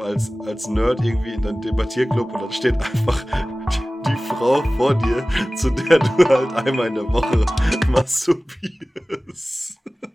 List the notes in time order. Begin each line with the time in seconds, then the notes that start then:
Already playing: A3 E4 E5
0.15 A2 A5, cowbell
0.40 cowbell, claves
0.64 cowbell
0.74 G1, claves
0.99 A2, cowbell
1.13 A1
1.23 claves
1.38 E1
1.62 claves
1.72 A1
2.11 A2, cowbell, claves
2.35 cowbell
2.45 claves
2.70 G1
2.94 A2, claves
3.08 A1
3.33 E1, cowbell, claves
3.39 B5
3.67 A1, cowbell
3.81 claves
4.06 A2, cowbell
4.16 claves
4.30 cowbell
4.55 cowbell
4.65 G1, claves
4.89 A2
5.03 A1, cowbell, claves
5.28 E1
5.52 claves
5.62 A1
5.87 claves
6.01 A2, cowbell
6.25 cowbell
6.35 cowbell, claves
6.74 claves
7.09 G1
7.23 cowbell, claves
7.33 C4, kick, claves
7.47 cowbell, shaker
7.57 A1, closed hi-hat
7.72 claves, shaker
7.82 finger snap, kick
7.96 A2, cowbell, shaker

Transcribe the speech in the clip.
als, als Nerd irgendwie in deinen Debattierclub und dann steht einfach die Frau vor dir, zu der du halt einmal in der Woche masturbierst.